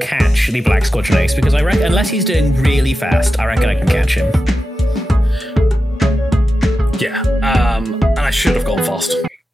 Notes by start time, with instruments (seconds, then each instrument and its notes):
0.20 808-style bass A1, synth pluck C#3 A3 G#4, ambient pad A3 G#4 C#5, kick, closed hi-hat, crash
0.51 closed hi-hat
0.67 808-style bass A1, synth pluck C#3 A3 G#4, soft synth lead A4, kick
0.81 cross-stick, closed hi-hat
1.11 808-style bass B1, synth pluck C#3 A3 G#4, soft synth lead C#5, snare, clap, closed hi-hat
1.28 soft synth lead C#5
1.42 808-style bass A1, synth pluck C#3 A3 G#4, kick, closed hi-hat
1.59 closed hi-hat
1.73 soft synth lead A4, kick, snare, clap, closed hi-hat
1.89 808-style bass A1, synth pluck C#3 A3 G#4
2.04 snare, closed hi-hat
2.34 808-style bass A1, soft synth lead C#5, closed hi-hat
2.65 808-style bass B1, synth pluck D3 B3 A4, ambient pad B3 A4 D5, kick, closed hi-hat
2.95 closed hi-hat
3.12 808-style bass B1, synth pluck D3 B3 A4, soft synth lead D5, kick
3.26 cross-stick, closed hi-hat
3.56 808-style bass A1, synth pluck D3 B3 A4, soft synth lead B4, closed hi-hat
3.73 soft synth lead C#5
3.87 808-style bass B1, synth pluck D3 B3 A4, soft synth lead B4, kick, closed hi-hat
4.03 closed hi-hat
4.18 soft synth lead C#5, closed hi-hat
4.34 808-style bass B1, synth pluck D3 B3 A4, kick
4.48 snare, clap, closed hi-hat
4.79 808-style bass A1, closed hi-hat
4.96 snare
5.09 808-style bass A1, synth pluck C#3 A3 G#4, ambient pad A3 G#4 C#5, kick, closed hi-hat
5.40 closed hi-hat
5.56 808-style bass A1, synth pluck C#3 A3 G#4, soft synth lead A4, kick
5.71 cross-stick, closed hi-hat
6.01 808-style bass B1, synth pluck C#3 A3 G#4, soft synth lead C#5, snare, clap, closed hi-hat
6.18 soft synth lead C#5
6.32 808-style bass A1, synth pluck C#3 A3 G#4, kick, closed hi-hat
6.48 closed hi-hat
6.62 soft synth lead A4, kick, snare, clap, closed hi-hat
6.79 808-style bass A1, synth pluck C#3 A3 G#4
6.93 snare, closed hi-hat
7.24 808-style bass F#1, soft synth lead C#5, closed hi-hat
7.55 808-style bass E1, synth pluck E3 B3 G#4, ambient pad E3 B3, kick, closed hi-hat
7.85 closed hi-hat
8.02 808-style bass F#1, synth pluck E3 B3 G#4, soft synth lead E5, kick
8.16 closed hi-hat
8.46 808-style bass E1, synth pluck E3 B3 G#4, soft synth lead B4, snare, clap, closed hi-hat
8.63 soft synth lead C#5
8.77 synth pluck E3 B3 G#4, soft synth lead B4
9.08 soft synth lead B4
9.24 synth pluck E3 B3 G#4